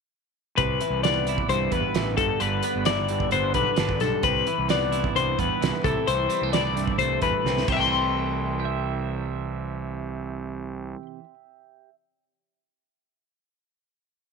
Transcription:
0.57 0.76 C2 medium
0.57 0.81 C3 medium
0.57 1.03 B4 medium
0.57 kick loud
0.57 closed hi-hat medium
0.81 1.94 E3 medium
0.81 closed hi-hat medium
0.90 1.39 C2 medium
1.03 1.72 B3 medium
1.03 1.49 D5 medium
1.03 snare medium
1.03 closed hi-hat medium
1.27 2.19 E4 medium
1.27 closed hi-hat medium
1.38 kick medium
1.48 1.68 C2 loud
1.48 2.15 G2 medium
1.48 1.72 C5 medium
1.48 closed hi-hat medium
1.72 1.81 E2 medium
1.72 2.64 B3 medium
1.72 2.17 B4 medium
1.72 kick medium
1.72 closed hi-hat medium
1.94 2.17 A1 medium
1.94 2.15 E3 medium
1.94 snare medium
1.94 closed hi-hat medium
2.17 2.27 G1 medium
2.17 3.09 G2 medium
2.17 2.40 A4 medium
2.17 kick medium
2.17 closed hi-hat medium
2.40 2.60 G1 medium
2.40 3.55 D3 medium
2.40 2.86 B4 medium
2.40 closed hi-hat medium
2.63 3.31 B3 medium
2.63 closed hi-hat medium
2.75 3.23 G1 medium
2.85 4.02 E4 medium
2.85 3.32 D5 medium
2.85 snare loud
2.85 closed hi-hat medium
3.08 3.98 G2 medium
3.08 closed hi-hat medium
3.20 kick medium
3.31 3.51 G1 medium
3.31 3.98 B3 medium
3.31 3.54 C5 medium
3.31 closed hi-hat medium
3.54 3.64 B1 medium
3.54 4.47 D3 medium
3.54 4.00 B4 medium
3.54 kick medium
3.54 closed hi-hat medium
3.76 4.01 G1 medium
3.76 3.99 D4 medium
3.76 snare loud
3.76 closed hi-hat medium
3.89 kick medium
4.00 4.10 B1 medium
4.00 4.21 G2 medium
4.00 4.24 A4 medium
4.00 snare soft
4.00 closed hi-hat medium
4.23 4.42 C2 medium
4.23 4.46 C3 medium
4.23 4.69 B4 medium
4.23 kick loud
4.23 closed hi-hat medium
4.47 5.61 E3 medium
4.47 closed hi-hat medium
4.58 5.06 C2 medium
4.69 5.38 B3 medium
4.69 5.16 D5 medium
4.69 snare medium
4.69 closed hi-hat medium
4.92 5.86 E4 medium
4.92 closed hi-hat medium
5.04 kick medium
5.15 5.34 C2 medium
5.15 5.81 G2 medium
5.15 5.39 C5 medium
5.15 closed hi-hat medium
5.38 5.48 E2 medium
5.38 5.82 B3 medium
5.38 5.84 B4 medium
5.38 kick medium
5.38 closed hi-hat medium
5.61 5.71 C2 medium
5.61 5.84 E3 medium
5.61 snare medium
5.61 closed hi-hat medium
5.84 5.94 C2 medium
5.84 6.07 C3 medium
5.84 6.06 E3 soft
5.84 6.29 A3 medium
5.84 7.45 C4 medium
5.84 6.53 E4 medium
5.84 6.07 A4 medium
5.84 kick medium
5.84 closed hi-hat medium
6.07 6.27 C2 medium
6.07 7.21 E3 medium
6.07 6.53 C5 medium
6.07 closed hi-hat medium
6.29 6.43 G3 medium
6.29 closed hi-hat medium
6.41 6.90 C2 medium
6.41 6.99 A3 soft
6.53 7.69 E4 medium
6.53 6.98 D5 medium
6.53 snare loud
6.53 closed hi-hat medium
6.76 7.65 G2 medium
6.76 closed hi-hat medium
6.88 kick medium
6.98 7.18 C2 medium
6.98 7.66 A3 medium
6.98 7.22 C5 medium
6.98 closed hi-hat medium
7.22 7.31 E2 medium
7.22 7.66 E3 medium
7.22 7.68 B4 medium
7.22 kick medium
7.22 closed hi-hat medium
7.44 7.67 C2 medium
7.44 7.66 C4 soft
7.44 snare soft
7.58 snare medium
7.68 10.93 C2 medium
7.68 11.19 C3 medium
7.68 7.72 C5 medium
7.68 kick medium
7.68 crash medium
7.72 11.24 E3 medium
7.72 7.80 E5 medium
7.77 8.59 A3 medium
7.77 11.02 G5 medium
7.77 11.06 C6 medium
7.84 11.34 C4 soft
7.89 8.65 E4 soft
8.60 11.89 G4 medium
8.65 11.95 E5 medium

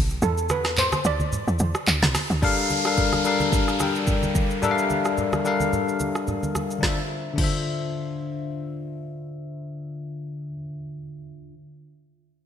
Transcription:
0.00 0.20 B1 medium
0.10 shaker medium
0.22 1.01 E2 loud
0.22 0.51 A4 medium
0.22 low conga medium
0.22 shaker medium
0.38 shaker medium
0.49 0.79 B4 loud
0.49 cross-stick loud
0.49 high conga medium
0.49 shaker medium
0.64 cross-stick medium
0.64 snare medium
0.64 shaker medium
0.77 1.06 C5 medium
0.77 clap loud
0.77 low conga medium
0.77 shaker medium
0.92 cross-stick loud
0.92 high conga medium
0.92 shaker medium
1.05 1.30 D2 loud
1.05 2.12 D5 loud
1.05 shaker loud
1.20 high conga medium
1.20 shaker medium
1.33 low conga medium
1.33 shaker medium
1.48 1.59 E2 medium
1.48 shaker medium
1.59 1.74 E2 medium
1.59 high conga medium
1.59 shaker loud
1.75 cross-stick loud
1.75 shaker medium
1.87 2.02 D2 loud
1.87 clap medium
1.87 shaker medium
2.02 2.14 C2 loud
2.02 snare medium
2.02 high conga medium
2.02 shaker medium
2.15 cross-stick loud
2.15 snare medium
2.15 open hi-hat medium
2.15 high conga medium
2.15 shaker loud
2.30 2.42 D2 loud
2.30 shaker medium
2.42 2.76 G3 loud
2.42 2.76 D4 loud
2.42 2.76 A4 loud
2.42 2.77 A#4 loud
2.42 2.77 F5 loud
2.42 kick loud
2.42 downlifter medium
2.42 low conga medium
2.42 shaker medium
2.58 shaker medium
2.69 high conga medium
2.69 shaker medium
2.85 3.17 G3 medium
2.85 3.18 D4 medium
2.85 3.18 A4 medium
2.85 3.18 A#4 medium
2.85 3.19 F5 loud
2.85 cross-stick medium
2.85 shaker soft
2.97 kick medium
2.97 low conga medium
2.97 shaker medium
3.12 cross-stick medium
3.12 high conga medium
3.12 shaker medium
3.24 3.70 G3 medium
3.24 3.70 D4 medium
3.24 3.70 A4 medium
3.24 3.71 A#4 medium
3.24 3.71 F5 loud
3.24 shaker medium
3.40 high conga medium
3.40 shaker medium
3.52 kick loud
3.52 low conga medium
3.52 shaker medium
3.68 cross-stick medium
3.68 shaker medium
3.79 4.47 G3 medium
3.79 4.47 D4 medium
3.79 4.48 A4 medium
3.79 4.48 A#4 medium
3.79 4.48 G5 medium
3.79 cross-stick medium
3.79 high conga medium
3.79 shaker loud
3.95 shaker medium
4.07 kick medium
4.07 low conga medium
4.07 shaker medium
4.23 high conga medium
4.23 shaker medium
4.35 kick medium
4.35 high conga medium
4.35 shaker loud
4.50 shaker soft
4.62 5.29 G3 loud
4.62 5.30 D4 loud
4.62 5.30 A4 loud
4.62 5.30 A#4 loud
4.62 4.71 E5 loud
4.62 low conga medium
4.62 shaker medium
4.71 5.34 F5 loud
4.78 shaker medium
4.90 high conga medium
4.90 shaker medium
5.05 cross-stick medium
5.05 shaker soft
5.18 low conga medium
5.18 shaker medium
5.33 cross-stick medium
5.33 high conga medium
5.33 shaker soft
5.45 6.34 G3 medium
5.45 6.34 D4 medium
5.45 6.34 A4 medium
5.45 6.35 A#4 medium
5.45 6.35 F5 loud
5.45 shaker medium
5.60 high conga medium
5.60 shaker medium
5.73 low conga medium
5.73 shaker medium
5.88 shaker soft
6.00 high conga medium
6.00 shaker medium
6.15 cross-stick medium
6.15 shaker soft
6.27 low conga medium
6.27 shaker medium
6.43 high conga medium
6.43 shaker medium
6.55 cross-stick medium
6.55 high conga medium
6.55 shaker loud
6.71 shaker soft
6.78 6.97 D3 medium
6.78 6.98 D4 medium
6.83 7.00 F4 medium
6.83 7.01 C5 medium
6.83 kick loud
6.83 snare medium
6.83 high conga medium
6.89 7.02 E5 medium
7.33 10.47 D3 medium
7.33 10.48 D4 medium
7.38 10.49 F4 medium
7.38 10.51 C5 medium
7.38 kick loud
7.38 crash medium
7.38 high conga medium
7.44 10.52 E5 medium

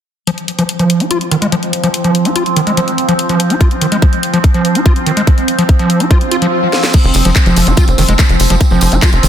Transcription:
0.27 0.30 F3 loud
0.27 6.93 F3 medium
0.27 6.93 C4 medium
0.27 closed hi-hat medium
0.38 closed hi-hat soft
0.48 closed hi-hat medium
0.59 0.64 F3 medium
0.59 closed hi-hat medium
0.69 closed hi-hat medium
0.79 1.02 F3 medium
0.79 closed hi-hat soft
0.90 closed hi-hat medium
1.00 1.05 F#4 loud
1.00 closed hi-hat soft
1.11 1.18 F4 medium
1.11 closed hi-hat medium
1.21 closed hi-hat soft
1.31 1.37 D#3 medium
1.31 closed hi-hat medium
1.42 1.47 G#3 medium
1.42 closed hi-hat medium
1.52 1.55 F3 loud
1.52 closed hi-hat medium
1.63 closed hi-hat soft
1.73 closed hi-hat medium
1.84 1.89 F3 medium
1.84 closed hi-hat medium
1.94 closed hi-hat medium
2.04 2.27 F3 medium
2.04 closed hi-hat soft
2.15 closed hi-hat medium
2.25 2.30 F#4 loud
2.25 closed hi-hat medium
2.36 2.43 F4 medium
2.36 closed hi-hat medium
2.46 closed hi-hat soft
2.56 2.62 D#3 medium
2.56 closed hi-hat medium
2.67 2.72 G#3 medium
2.67 closed hi-hat soft
2.77 2.80 F3 loud
2.77 closed hi-hat medium
2.88 closed hi-hat soft
2.98 closed hi-hat medium
3.09 3.14 F3 medium
3.09 closed hi-hat soft
3.19 closed hi-hat medium
3.29 3.52 F3 medium
3.29 closed hi-hat soft
3.40 closed hi-hat medium
3.50 3.55 F#4 loud
3.50 closed hi-hat medium
3.61 3.68 F4 medium
3.61 kick loud
3.61 closed hi-hat medium
3.71 closed hi-hat soft
3.81 3.87 D#3 medium
3.81 closed hi-hat medium
3.92 3.97 G#3 medium
3.92 closed hi-hat medium
4.02 4.05 F3 loud
4.02 kick loud
4.02 closed hi-hat medium
4.13 closed hi-hat soft
4.23 closed hi-hat medium
4.34 4.39 F3 medium
4.34 closed hi-hat soft
4.44 kick loud
4.44 closed hi-hat medium
4.54 4.77 F3 medium
4.54 closed hi-hat soft
4.65 closed hi-hat medium
4.75 4.80 F#4 loud
4.75 closed hi-hat medium
4.86 4.93 F4 medium
4.86 kick loud
4.86 closed hi-hat medium
4.96 closed hi-hat soft
5.06 5.12 D#3 medium
5.06 closed hi-hat medium
5.17 5.22 G#3 medium
5.17 closed hi-hat medium
5.27 5.30 F3 loud
5.27 kick loud
5.27 closed hi-hat medium
5.38 closed hi-hat soft
5.48 closed hi-hat medium
5.59 5.64 F3 medium
5.59 closed hi-hat soft
5.69 kick loud
5.69 closed hi-hat medium
5.79 6.02 F3 medium
5.79 closed hi-hat soft
5.90 closed hi-hat medium
6.00 6.05 F#4 loud
6.00 closed hi-hat soft
6.11 6.18 F4 medium
6.11 kick loud
6.11 closed hi-hat medium
6.11 swell medium
6.21 closed hi-hat soft
6.31 6.37 F4 medium
6.31 closed hi-hat medium
6.42 6.47 F3 medium
6.42 closed hi-hat medium
6.73 snare medium
6.84 snare medium
6.93 9.28 F3 medium
6.93 6.97 F3 loud
6.93 9.28 C4 medium
6.93 kick loud
6.93 closed hi-hat medium
6.93 crash loud
6.93 tambourine medium
7.04 7.12 F1 medium
7.04 tambourine soft
7.14 7.22 F1 loud
7.14 open hi-hat loud
7.14 tambourine medium
7.25 7.32 F1 medium
7.25 7.30 F3 medium
7.25 closed hi-hat medium
7.25 tambourine soft
7.36 kick loud
7.36 clap loud
7.36 closed hi-hat medium
7.36 tambourine medium
7.46 7.53 F1 medium
7.46 7.68 F3 medium
7.46 closed hi-hat soft
7.46 tambourine soft
7.56 7.64 F1 loud
7.56 open hi-hat loud
7.56 tambourine medium
7.67 7.74 F1 loud
7.67 7.72 F#4 loud
7.67 closed hi-hat medium
7.67 tambourine soft
7.77 7.85 F4 medium
7.77 kick loud
7.77 closed hi-hat medium
7.77 tambourine medium
7.88 7.95 F1 medium
7.88 closed hi-hat soft
7.88 tambourine soft
7.98 8.05 F1 loud
7.98 8.03 D#3 medium
7.98 open hi-hat loud
7.98 tambourine medium
8.09 8.16 F1 medium
8.09 8.14 G#3 medium
8.09 closed hi-hat medium
8.09 tambourine soft
8.19 8.22 F3 loud
8.19 kick loud
8.19 clap loud
8.19 closed hi-hat medium
8.19 tambourine medium
8.29 8.37 F1 medium
8.29 closed hi-hat soft
8.29 tambourine soft
8.40 8.47 F1 loud
8.40 open hi-hat medium
8.40 tambourine medium
8.50 8.57 F1 medium
8.50 8.55 F3 medium
8.50 closed hi-hat medium
8.50 tambourine soft
8.60 kick loud
8.60 closed hi-hat medium
8.60 tambourine soft
8.70 8.78 F1 medium
8.70 8.93 F3 medium
8.70 tambourine soft
8.81 8.89 F1 loud
8.81 open hi-hat loud
8.81 tambourine medium
8.92 8.99 F1 medium
8.92 8.97 F#4 loud
8.92 closed hi-hat medium
8.92 tambourine soft
9.02 9.10 F4 medium
9.02 kick loud
9.02 clap loud
9.02 closed hi-hat medium
9.02 tambourine medium
9.12 9.20 F1 medium
9.12 closed hi-hat soft
9.12 tambourine soft
9.23 9.28 F1 loud
9.23 9.28 D#3 medium
9.23 open hi-hat medium
9.23 tambourine medium

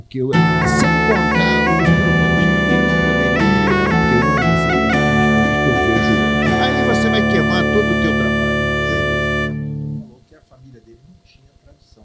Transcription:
0.33 0.84 D2 medium
0.33 9.45 D2 medium
0.33 0.84 A2 medium
0.33 0.83 E3 medium
0.33 0.83 A3 medium
0.33 0.84 D4 medium
0.33 0.84 F#4 medium
0.33 0.62 A4 medium
0.62 0.80 F#4 medium
0.62 0.65 C#5 medium
0.80 1.34 E3 soft
0.80 1.34 A3 soft
0.80 1.11 A4 medium
0.80 0.84 C#5 medium
0.85 1.36 D4 soft
0.85 1.35 F#4 medium
1.11 1.16 C#5 medium
1.16 1.31 A4 medium
1.31 1.67 E3 soft
1.31 1.67 A3 medium
1.31 1.67 B4 medium
1.31 1.35 C#5 medium
1.36 1.66 D4 medium
1.36 1.65 F#4 medium
1.66 1.85 E3 soft
1.66 1.86 A3 soft
1.66 1.86 D4 soft
1.66 1.86 F#4 soft
1.66 1.80 C#5 medium
1.80 1.85 E5 medium
1.85 2.37 E2 medium
1.85 2.38 B2 medium
1.85 2.36 E3 medium
1.85 2.36 G3 medium
1.85 2.37 B3 medium
1.85 2.37 D4 medium
1.85 3.36 D5 medium
2.37 2.69 E3 soft
2.37 2.69 G3 medium
2.37 2.68 B3 medium
2.37 2.67 D4 soft
2.68 2.87 E3 soft
2.68 2.88 G3 soft
2.68 2.88 B3 soft
2.68 2.88 D4 medium
2.88 3.39 E3 medium
2.88 3.39 G3 medium
2.88 3.40 B3 medium
2.88 3.40 D4 medium
3.36 3.91 A2 medium
3.36 3.90 D3 medium
3.36 3.91 G3 medium
3.36 3.91 A3 medium
3.36 3.67 A4 medium
3.36 3.40 E5 medium
3.40 3.91 E4 medium
3.67 3.86 F#4 medium
3.67 3.71 C#5 medium
3.86 4.40 E3 medium
3.86 3.91 C#5 medium
3.91 4.42 A3 soft
3.91 4.41 C#4 soft
3.91 4.43 F#4 medium
3.91 4.22 A4 medium
4.22 4.38 C#5 medium
4.38 4.74 E3 medium
4.38 4.42 F#5 medium
4.42 4.74 A3 medium
4.42 4.73 C#4 medium
4.42 4.72 F#4 medium
4.42 4.70 E5 medium
4.70 4.92 F#4 soft
4.70 4.90 E5 medium
4.70 4.73 F#5 medium
4.74 4.92 A3 soft
4.74 4.93 C#4 soft
4.90 5.44 D2 medium
4.90 5.44 A2 medium
4.90 5.43 D3 medium
4.90 5.44 A3 medium
4.90 5.44 D4 medium
4.90 5.45 F#4 medium
4.90 6.43 D5 medium
4.90 4.93 F#5 medium
5.43 5.76 D3 medium
5.43 5.75 A3 soft
5.43 5.75 D4 medium
5.43 5.74 F#4 medium
5.75 5.94 D3 soft
5.75 5.95 A3 soft
5.75 5.95 D4 soft
5.75 5.95 F#4 soft
5.95 6.47 D3 medium
5.95 6.49 A3 medium
5.95 6.50 D4 medium
5.95 6.51 F#4 medium
6.43 9.95 D2 medium
6.43 9.96 A2 medium
6.43 9.45 D5 medium
6.43 6.46 E5 medium
6.48 9.98 D3 medium
6.48 9.99 A3 medium
6.48 10.00 D4 medium
6.48 10.01 F#4 medium

